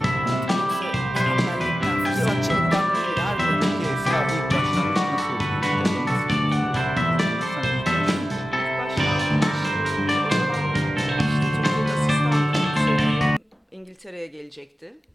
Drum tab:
CC |----------|----------|----------|----------|
HH |xxxxxxxxxx|xxxxxxxxxx|xxxxxxxxxx|xxxxxxxx--|
SD |-oo---o-o-|--o---o---|--o--oo-o-|--o--oo---|
BD |o---o---o-|oo--o-----|o---o---o-|oo--o-----|

CC |x---------|----------|
HH |-xxxxxxxxx|xxxxxxxxxx|
SD |--oo-oo--o|--o--oo---|
BD |o-------o-|oo--o---oo|